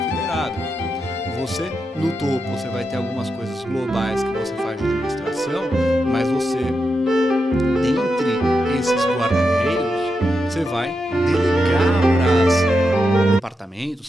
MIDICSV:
0, 0, Header, 1, 5, 480
1, 0, Start_track
1, 0, Key_signature, 0, "major"
1, 0, Tempo, 459418
1, 117, Time_signature, 4, 2, 24, 8
1, 1559, Tempo, 475436
1, 4439, Tempo, 452148
1, 14056, End_track
2, 0, Start_track
2, 0, Title_t, "Violin"
2, 0, Program_c, 0, 40
2, 0, Note_on_c, 0, 79, 66
2, 110, Note_on_c, 0, 81, 70
2, 125, Note_off_c, 0, 79, 0
2, 340, Note_on_c, 0, 79, 56
2, 355, Note_off_c, 0, 81, 0
2, 576, Note_off_c, 0, 79, 0
2, 582, Note_on_c, 0, 77, 68
2, 824, Note_on_c, 0, 79, 61
2, 840, Note_off_c, 0, 77, 0
2, 1055, Note_off_c, 0, 79, 0
2, 1061, Note_on_c, 0, 77, 59
2, 1423, Note_off_c, 0, 77, 0
2, 1434, Note_on_c, 0, 76, 48
2, 1483, Note_off_c, 0, 76, 0
2, 1542, Note_on_c, 0, 74, 52
2, 1777, Note_on_c, 0, 72, 49
2, 1792, Note_off_c, 0, 74, 0
2, 2021, Note_off_c, 0, 72, 0
2, 2027, Note_on_c, 0, 77, 56
2, 2507, Note_on_c, 0, 76, 51
2, 2522, Note_off_c, 0, 77, 0
2, 3486, Note_off_c, 0, 76, 0
2, 4439, Note_on_c, 0, 72, 56
2, 4799, Note_off_c, 0, 72, 0
2, 5409, Note_on_c, 0, 77, 60
2, 5769, Note_off_c, 0, 77, 0
2, 6376, Note_on_c, 0, 72, 65
2, 6729, Note_off_c, 0, 72, 0
2, 7332, Note_on_c, 0, 72, 67
2, 7687, Note_off_c, 0, 72, 0
2, 8278, Note_on_c, 0, 74, 67
2, 8634, Note_off_c, 0, 74, 0
2, 9238, Note_on_c, 0, 73, 72
2, 9591, Note_off_c, 0, 73, 0
2, 10192, Note_on_c, 0, 74, 79
2, 10549, Note_off_c, 0, 74, 0
2, 11142, Note_on_c, 0, 74, 78
2, 11503, Note_off_c, 0, 74, 0
2, 11631, Note_on_c, 0, 81, 80
2, 13510, Note_off_c, 0, 81, 0
2, 13560, Note_on_c, 0, 82, 68
2, 14056, Note_off_c, 0, 82, 0
2, 14056, End_track
3, 0, Start_track
3, 0, Title_t, "Viola"
3, 0, Program_c, 1, 41
3, 0, Note_on_c, 1, 59, 39
3, 111, Note_off_c, 1, 59, 0
3, 118, Note_on_c, 1, 60, 45
3, 348, Note_off_c, 1, 60, 0
3, 354, Note_on_c, 1, 60, 38
3, 589, Note_off_c, 1, 60, 0
3, 597, Note_on_c, 1, 60, 37
3, 827, Note_off_c, 1, 60, 0
3, 833, Note_on_c, 1, 60, 40
3, 1070, Note_off_c, 1, 60, 0
3, 1077, Note_on_c, 1, 60, 40
3, 1308, Note_off_c, 1, 60, 0
3, 1315, Note_on_c, 1, 60, 37
3, 1547, Note_off_c, 1, 60, 0
3, 1554, Note_on_c, 1, 60, 37
3, 1786, Note_off_c, 1, 60, 0
3, 1792, Note_on_c, 1, 60, 35
3, 2031, Note_off_c, 1, 60, 0
3, 2037, Note_on_c, 1, 60, 36
3, 2277, Note_off_c, 1, 60, 0
3, 2283, Note_on_c, 1, 60, 31
3, 2520, Note_off_c, 1, 60, 0
3, 2524, Note_on_c, 1, 60, 31
3, 2755, Note_off_c, 1, 60, 0
3, 2761, Note_on_c, 1, 60, 37
3, 3002, Note_off_c, 1, 60, 0
3, 3007, Note_on_c, 1, 59, 35
3, 3246, Note_off_c, 1, 59, 0
3, 3254, Note_on_c, 1, 59, 37
3, 3485, Note_off_c, 1, 59, 0
3, 3491, Note_on_c, 1, 67, 56
3, 3731, Note_on_c, 1, 65, 58
3, 3747, Note_off_c, 1, 67, 0
3, 3974, Note_on_c, 1, 64, 71
3, 3989, Note_off_c, 1, 65, 0
3, 4202, Note_off_c, 1, 64, 0
3, 4208, Note_on_c, 1, 67, 68
3, 4434, Note_off_c, 1, 67, 0
3, 4443, Note_on_c, 1, 69, 65
3, 4528, Note_off_c, 1, 69, 0
3, 4687, Note_on_c, 1, 67, 73
3, 4772, Note_off_c, 1, 67, 0
3, 4928, Note_on_c, 1, 65, 75
3, 5160, Note_off_c, 1, 65, 0
3, 5167, Note_on_c, 1, 67, 67
3, 5251, Note_off_c, 1, 67, 0
3, 5412, Note_on_c, 1, 69, 80
3, 5460, Note_off_c, 1, 69, 0
3, 5537, Note_on_c, 1, 71, 71
3, 5648, Note_off_c, 1, 71, 0
3, 5655, Note_on_c, 1, 69, 71
3, 5771, Note_off_c, 1, 69, 0
3, 5784, Note_on_c, 1, 71, 74
3, 5829, Note_off_c, 1, 71, 0
3, 5898, Note_on_c, 1, 72, 76
3, 6248, Note_off_c, 1, 72, 0
3, 6259, Note_on_c, 1, 67, 72
3, 7074, Note_off_c, 1, 67, 0
3, 7331, Note_on_c, 1, 69, 97
3, 7577, Note_on_c, 1, 67, 77
3, 7593, Note_off_c, 1, 69, 0
3, 7812, Note_off_c, 1, 67, 0
3, 7817, Note_on_c, 1, 65, 85
3, 8055, Note_on_c, 1, 69, 80
3, 8071, Note_off_c, 1, 65, 0
3, 8289, Note_on_c, 1, 71, 80
3, 8305, Note_off_c, 1, 69, 0
3, 8521, Note_on_c, 1, 69, 93
3, 8537, Note_off_c, 1, 71, 0
3, 8760, Note_off_c, 1, 69, 0
3, 8769, Note_on_c, 1, 67, 84
3, 8999, Note_off_c, 1, 67, 0
3, 9008, Note_on_c, 1, 69, 96
3, 9093, Note_off_c, 1, 69, 0
3, 9241, Note_on_c, 1, 71, 102
3, 9356, Note_off_c, 1, 71, 0
3, 9365, Note_on_c, 1, 73, 92
3, 9472, Note_off_c, 1, 73, 0
3, 9478, Note_on_c, 1, 71, 86
3, 9525, Note_off_c, 1, 71, 0
3, 9596, Note_on_c, 1, 73, 100
3, 9708, Note_off_c, 1, 73, 0
3, 9714, Note_on_c, 1, 74, 90
3, 10078, Note_on_c, 1, 69, 85
3, 10094, Note_off_c, 1, 74, 0
3, 10914, Note_off_c, 1, 69, 0
3, 11622, Note_on_c, 1, 65, 87
3, 11863, Note_on_c, 1, 69, 89
3, 11879, Note_off_c, 1, 65, 0
3, 12104, Note_on_c, 1, 70, 93
3, 12120, Note_off_c, 1, 69, 0
3, 12337, Note_off_c, 1, 70, 0
3, 12343, Note_on_c, 1, 69, 100
3, 12428, Note_off_c, 1, 69, 0
3, 12584, Note_on_c, 1, 67, 96
3, 12669, Note_off_c, 1, 67, 0
3, 12829, Note_on_c, 1, 69, 107
3, 13067, Note_on_c, 1, 74, 100
3, 13083, Note_off_c, 1, 69, 0
3, 13300, Note_on_c, 1, 72, 86
3, 13316, Note_off_c, 1, 74, 0
3, 13549, Note_on_c, 1, 67, 94
3, 13565, Note_off_c, 1, 72, 0
3, 13785, Note_on_c, 1, 70, 98
3, 13801, Note_off_c, 1, 67, 0
3, 14051, Note_off_c, 1, 70, 0
3, 14056, End_track
4, 0, Start_track
4, 0, Title_t, "Violin"
4, 0, Program_c, 2, 40
4, 0, Note_on_c, 2, 67, 46
4, 107, Note_off_c, 2, 67, 0
4, 112, Note_on_c, 2, 67, 45
4, 334, Note_off_c, 2, 67, 0
4, 340, Note_on_c, 2, 67, 41
4, 582, Note_off_c, 2, 67, 0
4, 590, Note_on_c, 2, 67, 42
4, 811, Note_off_c, 2, 67, 0
4, 817, Note_on_c, 2, 67, 36
4, 1061, Note_off_c, 2, 67, 0
4, 1068, Note_on_c, 2, 69, 46
4, 1301, Note_off_c, 2, 69, 0
4, 1307, Note_on_c, 2, 69, 38
4, 1537, Note_off_c, 2, 69, 0
4, 1544, Note_on_c, 2, 69, 41
4, 1780, Note_off_c, 2, 69, 0
4, 1786, Note_on_c, 2, 69, 36
4, 2020, Note_off_c, 2, 69, 0
4, 2026, Note_on_c, 2, 67, 38
4, 2265, Note_off_c, 2, 67, 0
4, 2271, Note_on_c, 2, 67, 37
4, 2509, Note_off_c, 2, 67, 0
4, 2516, Note_on_c, 2, 67, 37
4, 2747, Note_off_c, 2, 67, 0
4, 2753, Note_on_c, 2, 67, 35
4, 2996, Note_off_c, 2, 67, 0
4, 3002, Note_on_c, 2, 67, 41
4, 3242, Note_off_c, 2, 67, 0
4, 3248, Note_on_c, 2, 67, 35
4, 3481, Note_off_c, 2, 67, 0
4, 3487, Note_on_c, 2, 67, 37
4, 3728, Note_off_c, 2, 67, 0
4, 3732, Note_on_c, 2, 67, 36
4, 3961, Note_off_c, 2, 67, 0
4, 3967, Note_on_c, 2, 67, 56
4, 4402, Note_off_c, 2, 67, 0
4, 4430, Note_on_c, 2, 64, 66
4, 4909, Note_off_c, 2, 64, 0
4, 4914, Note_on_c, 2, 62, 66
4, 5886, Note_on_c, 2, 60, 65
4, 5902, Note_off_c, 2, 62, 0
4, 6846, Note_off_c, 2, 60, 0
4, 6857, Note_on_c, 2, 60, 73
4, 8289, Note_on_c, 2, 59, 90
4, 8305, Note_off_c, 2, 60, 0
4, 9706, Note_off_c, 2, 59, 0
4, 9712, Note_on_c, 2, 57, 74
4, 10180, Note_on_c, 2, 65, 89
4, 10196, Note_off_c, 2, 57, 0
4, 10662, Note_off_c, 2, 65, 0
4, 10668, Note_on_c, 2, 62, 82
4, 11139, Note_off_c, 2, 62, 0
4, 11145, Note_on_c, 2, 65, 88
4, 11628, Note_on_c, 2, 62, 90
4, 11644, Note_off_c, 2, 65, 0
4, 12588, Note_on_c, 2, 60, 73
4, 12604, Note_off_c, 2, 62, 0
4, 13058, Note_off_c, 2, 60, 0
4, 13064, Note_on_c, 2, 57, 82
4, 14012, Note_off_c, 2, 57, 0
4, 14056, End_track
5, 0, Start_track
5, 0, Title_t, "Cello"
5, 0, Program_c, 3, 42
5, 116, Note_on_c, 3, 40, 49
5, 200, Note_off_c, 3, 40, 0
5, 355, Note_on_c, 3, 40, 45
5, 438, Note_off_c, 3, 40, 0
5, 592, Note_on_c, 3, 40, 44
5, 676, Note_off_c, 3, 40, 0
5, 832, Note_on_c, 3, 40, 44
5, 916, Note_off_c, 3, 40, 0
5, 1071, Note_on_c, 3, 41, 45
5, 1154, Note_off_c, 3, 41, 0
5, 1311, Note_on_c, 3, 41, 39
5, 1394, Note_off_c, 3, 41, 0
5, 1558, Note_on_c, 3, 41, 40
5, 1639, Note_off_c, 3, 41, 0
5, 1790, Note_on_c, 3, 41, 36
5, 1871, Note_off_c, 3, 41, 0
5, 2037, Note_on_c, 3, 43, 46
5, 2117, Note_off_c, 3, 43, 0
5, 2284, Note_on_c, 3, 43, 40
5, 2365, Note_off_c, 3, 43, 0
5, 2525, Note_on_c, 3, 43, 40
5, 2606, Note_off_c, 3, 43, 0
5, 2765, Note_on_c, 3, 43, 37
5, 2846, Note_off_c, 3, 43, 0
5, 3003, Note_on_c, 3, 43, 36
5, 3084, Note_off_c, 3, 43, 0
5, 3248, Note_on_c, 3, 43, 34
5, 3329, Note_off_c, 3, 43, 0
5, 3489, Note_on_c, 3, 43, 38
5, 3570, Note_off_c, 3, 43, 0
5, 3737, Note_on_c, 3, 43, 33
5, 3818, Note_off_c, 3, 43, 0
5, 3981, Note_on_c, 3, 36, 71
5, 4345, Note_off_c, 3, 36, 0
5, 4922, Note_on_c, 3, 38, 67
5, 5307, Note_off_c, 3, 38, 0
5, 5899, Note_on_c, 3, 40, 72
5, 6275, Note_off_c, 3, 40, 0
5, 6854, Note_on_c, 3, 40, 68
5, 7229, Note_off_c, 3, 40, 0
5, 7810, Note_on_c, 3, 38, 79
5, 8184, Note_off_c, 3, 38, 0
5, 8758, Note_on_c, 3, 40, 74
5, 9137, Note_off_c, 3, 40, 0
5, 9707, Note_on_c, 3, 41, 89
5, 10088, Note_off_c, 3, 41, 0
5, 10668, Note_on_c, 3, 41, 81
5, 11048, Note_off_c, 3, 41, 0
5, 11630, Note_on_c, 3, 41, 87
5, 13551, Note_on_c, 3, 43, 82
5, 13567, Note_off_c, 3, 41, 0
5, 14056, Note_off_c, 3, 43, 0
5, 14056, End_track
0, 0, End_of_file